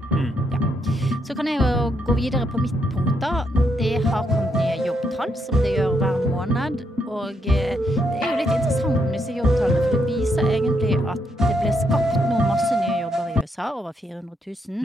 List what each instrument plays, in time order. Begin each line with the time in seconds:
0.02 taiko high, high woodblock
0.11 taiko low-mid, taiko mid, taiko high, high woodblock
0.26 taiko high
0.36 taiko low-mid, taiko mid, taiko high, high woodblock
0.51 taiko low-mid, taiko mid, taiko high, high woodblock
0.60 taiko low-mid, taiko mid, taiko high, high woodblock
0.86 taiko low-mid, taiko mid, taiko high, high woodblock
1.00 taiko low-mid, taiko mid, taiko high, high woodblock
1.11 taiko high, high woodblock
1.25 taiko high
1.35 taiko high, high woodblock
1.49 taiko high, high woodblock
1.59 taiko, taiko low-mid, taiko mid, taiko high, high woodblock
1.75 taiko low-mid, taiko mid, taiko high
1.83 taiko high
1.98 taiko high, high woodblock
2.08 taiko, taiko low-mid, taiko mid, taiko high, high woodblock
2.23 taiko high
2.32 taiko low-mid, taiko mid, taiko high, high woodblock
2.48 taiko high, high woodblock
2.57 taiko low-mid, taiko mid, taiko high, high woodblock
2.72 taiko low-mid, taiko mid, taiko high
2.82 taiko low-mid, taiko mid, taiko high, high woodblock
2.97 taiko low-mid, taiko mid, taiko high, high woodblock
3.06 taiko low-mid, taiko mid, taiko high, high woodblock
3.22 taiko high
3.31 taiko, taiko high, high woodblock
3.46 taiko high, high woodblock
3.55 shakuhachi B4, taiko, taiko low-mid, taiko mid, taiko high, high woodblock
3.80 shakuhachi A4, taiko low-mid, taiko mid, taiko high
3.96 taiko low-mid, taiko mid
4.04 shakuhachi F5, taiko low-mid, taiko mid, taiko high, high woodblock
4.12 shakuhachi A5
4.17 shakuhachi F5, taiko high
4.28 shakuhachi E5, taiko low-mid, taiko mid, taiko high
4.44 taiko high
4.53 shakuhachi E5, taiko low-mid, taiko mid, taiko high, high woodblock
4.69 taiko high
4.77 shakuhachi C5, taiko high
4.94 taiko high
5.04 taiko high, high woodblock
5.28 taiko high
5.42 taiko high
5.52 shakuhachi B4, taiko, taiko low-mid, taiko mid, taiko high, high woodblock
5.67 taiko high
5.76 shakuhachi A4, taiko low-mid, taiko mid, taiko high
5.92 taiko low-mid, taiko mid, taiko high
6.00 shakuhachi B4, taiko low-mid, taiko mid, taiko high, high woodblock
6.16 taiko high
6.22 shakuhachi B4, taiko low-mid, taiko mid, taiko high
6.39 taiko high
6.49 taiko low-mid, taiko mid, taiko high, high woodblock
6.64 taiko high
6.74 taiko high
6.88 taiko high
6.98 taiko high, high woodblock
7.23 taiko high
7.38 taiko high
7.47 taiko, taiko low-mid, taiko mid, taiko high, high woodblock
7.52 shakuhachi B4
7.62 taiko high
7.71 taiko high
7.76 shakuhachi A4
7.86 taiko low-mid, taiko mid, taiko high
7.97 shakuhachi F5, taiko low-mid, taiko mid, taiko high, high woodblock
8.11 taiko high
8.17 shakuhachi F5, taiko high
8.22 shakuhachi E5, taiko rim
8.36 taiko high
8.46 shakuhachi E5, taiko low-mid, taiko mid, taiko high, high woodblock
8.60 taiko low-mid, taiko mid, taiko high
8.70 shakuhachi C5, taiko low-mid, taiko mid, taiko high
8.84 taiko low-mid, taiko mid, taiko high
8.95 taiko low-mid, taiko mid, taiko high, high woodblock
9.19 taiko high
9.34 taiko high
9.44 shakuhachi B4, taiko, taiko low-mid, taiko mid, taiko high, high woodblock
9.58 taiko high
9.68 shakuhachi C5, taiko low-mid, taiko mid, taiko high
9.82 taiko high
9.92 shakuhachi B4, taiko low-mid, taiko mid, taiko high, high woodblock
10.17 shakuhachi A4, taiko, taiko high
10.32 taiko low-mid, taiko mid
10.42 taiko low-mid, taiko mid, taiko high, high woodblock
10.56 taiko high
10.66 taiko low-mid, taiko mid, taiko high, high woodblock
10.81 taiko low-mid, taiko mid, taiko high
10.91 taiko low-mid, taiko mid, taiko high, high woodblock
11.05 taiko high
11.15 taiko high
11.30 taiko high
11.40 shakuhachi F5, taiko, taiko low-mid, taiko mid, taiko high, high woodblock
11.55 taiko high
11.64 shakuhachi E5, taiko low-mid, taiko mid, taiko high
11.80 taiko low-mid, taiko mid, taiko high
11.89 shakuhachi E5, taiko low-mid, taiko mid, taiko high, high woodblock
12.04 taiko high
12.12 shakuhachi F5, taiko low-mid, taiko high
12.16 taiko mid
12.28 taiko high
12.38 taiko low-mid, taiko mid, taiko high, high woodblock
12.53 taiko high
12.63 taiko high
12.79 taiko high
12.88 taiko high, high woodblock
13.12 shakuhachi F5
13.27 taiko high
13.36 shakuhachi E5, taiko, taiko low-mid, taiko mid, taiko high, high woodblock